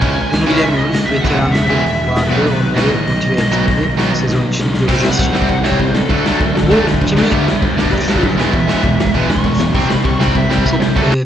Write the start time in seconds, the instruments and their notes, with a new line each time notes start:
Already playing: lead electric guitar G#5
0.01 picked electric bass C#2, distorted electric guitar C#3 G#3 C#4 E4, kick, crash
0.31 picked electric bass C#2, lead electric guitar G#5, snare, open hi-hat
0.46 picked electric bass B2, distorted electric guitar C#3 G#3 C#4 E4
0.63 picked electric bass C#2, lead electric guitar E5, open hi-hat
0.77 picked electric bass C#2, lead electric guitar D#5
0.93 picked electric bass C#2, snare, open hi-hat
1.06 picked electric bass D#2, lead electric guitar E5
1.21 overdriven electric guitar E2 B2, distorted electric guitar E3 B3, lead electric guitar F#5, kick, open hi-hat
1.25 picked electric bass E1, distorted electric guitar G#3 E4
1.40 picked electric bass E1
1.52 picked electric bass E1, lead electric guitar E5, snare, open hi-hat
1.67 overdriven electric guitar E2 B2, distorted electric guitar E3 G#3 B3, lead electric guitar E5
1.71 distorted electric guitar E4
1.86 picked electric bass E1, open hi-hat
2.00 picked electric bass E1
2.15 picked electric bass E1, snare, open hi-hat
2.28 picked electric bass B1, distorted electric guitar B2, lead electric guitar B4
2.32 distorted electric guitar D#3 F#3 B3 D#4
2.46 picked electric bass B1, open hi-hat
2.74 picked electric bass B1, distorted electric guitar B2 D#3 F#3 B3 D#4, lead electric guitar D#5, snare, open hi-hat
2.89 picked electric bass A2, lead electric guitar D#5
3.07 picked electric bass B1, open hi-hat
3.22 picked electric bass B1
3.37 picked electric bass B1, snare, open hi-hat
3.51 picked electric bass B1, distorted electric guitar B2 D#3 F#3 B3 D#4
3.68 picked electric bass B1, kick, open hi-hat
3.82 picked electric bass B1
3.97 picked electric bass B1, distorted electric guitar B2 D#3 F#3 B3 D#4, snare, open hi-hat
4.28 picked electric bass B1, snare
4.43 picked electric bass B1
4.58 picked electric bass B1, snare
4.73 picked electric bass B1, snare
4.88 picked electric bass C2, distorted electric guitar C3 G3 C4, kick, crash
5.02 distorted electric guitar C3 G3, lead electric guitar F#5, snare
5.17 picked electric bass C2, distorted electric guitar C3 G3, kick, crash
5.33 picked electric bass C2, distorted electric guitar C3 G3 C4, snare
5.42 kick
5.49 picked electric bass C2, distorted electric guitar C3 G3, kick, crash
5.63 picked electric bass C2, distorted electric guitar C3 G3 C4, lead electric guitar C#5, snare
5.72 kick
5.79 picked electric bass C2, distorted electric guitar C3 G3, lead electric guitar C5, kick, crash
5.94 picked electric bass C#2, distorted electric guitar C3 G3, lead electric guitar A4, snare
6.09 picked electric bass D2, distorted electric guitar D3 F#3 A3, overdriven electric guitar D4, kick, crash
6.24 distorted electric guitar D3 F#3 A3, overdriven electric guitar D4, snare
6.40 picked electric bass D2, distorted electric guitar D3 F#3, overdriven electric guitar A3, kick, crash
6.55 picked electric bass D2, distorted electric guitar D3 F#3, overdriven electric guitar A3, snare
6.64 kick
6.71 picked electric bass D2, distorted electric guitar D3 F#3 A3, overdriven electric guitar D4, kick, crash
6.85 picked electric bass D2, distorted electric guitar D3 F#3, overdriven electric guitar A3, snare
6.94 kick
7.01 picked electric bass D2, distorted electric guitar D3 F#3, overdriven electric guitar A3, kick, crash
7.16 picked electric bass D2, overdriven electric guitar G2, distorted electric guitar D3 G3 B3, lead electric guitar G4 E5, snare
7.31 picked electric bass D2, overdriven electric guitar G2, distorted electric guitar D3 G3 B3, lead electric guitar G4 E5, kick, crash
7.46 overdriven electric guitar G2, distorted electric guitar D3 G3, lead electric guitar G4 E5, snare
7.62 picked electric bass D2, overdriven electric guitar G2, distorted electric guitar D3 G3, lead electric guitar B4 D5, kick, crash
7.76 picked electric bass D2, overdriven electric guitar G2, distorted electric guitar D3 G3 B3, lead electric guitar B4 D5, snare
7.85 kick
7.92 picked electric bass D2, overdriven electric guitar G2, distorted electric guitar D3 G3, lead electric guitar B4 D5, kick, crash
8.07 picked electric bass D2, overdriven electric guitar G2, distorted electric guitar D3 G3 B3, lead electric guitar G4 B4, snare
8.16 kick
8.22 picked electric bass F#2, overdriven electric guitar G2, distorted electric guitar D3 G3, lead electric guitar G4 B4, kick, crash
8.37 picked electric bass E1, overdriven electric guitar E2 B2, distorted electric guitar E3 G#3 B3, snare
8.41 lead electric guitar G#4 B4
8.52 picked electric bass E1, overdriven electric guitar E2 B2, distorted electric guitar E3 G#3, lead electric guitar E5, kick, crash
8.67 overdriven electric guitar E2 B2, distorted electric guitar E3 G#3 B3, snare
8.83 picked electric bass E1, overdriven electric guitar E2 B2, distorted electric guitar E3 G#3, kick, crash
8.97 picked electric bass E1, overdriven electric guitar E2 B2, distorted electric guitar E3 G#3, snare
9.07 kick
9.13 picked electric bass E1, overdriven electric guitar E2 B2, distorted electric guitar E3 G#3 B3, kick, crash
9.28 picked electric bass E1, overdriven electric guitar E2 B2, distorted electric guitar E3 G#3, lead electric guitar C#6, snare
9.37 kick
9.44 picked electric bass E1, overdriven electric guitar E2 B2, distorted electric guitar E3 G#3, kick, crash
9.58 picked electric bass E1, overdriven electric guitar E2 B2, distorted electric guitar E3 G#3, snare
9.74 picked electric bass C2, distorted electric guitar C3 G3 C4, lead electric guitar C#6, kick, crash
9.89 distorted electric guitar C3 G3, lead electric guitar B5, snare
10.04 picked electric bass C2, distorted electric guitar C3 G3, lead electric guitar C#6, kick, crash
10.19 picked electric bass C2, distorted electric guitar C3 G3 C4, lead electric guitar B5, snare
10.28 kick
10.35 picked electric bass C2, distorted electric guitar C3 G3, lead electric guitar E5, kick, crash
10.49 picked electric bass C2, distorted electric guitar C3 G3 C4, lead electric guitar B5, snare
10.58 kick
10.64 picked electric bass C2, distorted electric guitar C3 G3, lead electric guitar E5, kick, crash
10.79 picked electric bass C2, distorted electric guitar C3 G3, lead electric guitar C5, snare
10.95 picked electric bass D2, distorted electric guitar D3 F#3 A3, overdriven electric guitar D4, lead electric guitar A4, kick, crash
11.11 distorted electric guitar D3 F#3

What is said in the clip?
bunu bilemiyoruz. Veteranların varlığı onları motive etmeli. Sezon içinde göreceğiz şeklindeydi. Bu kimi koç tarafından tercih edilen bir yaklaşım olsa da ben çok e,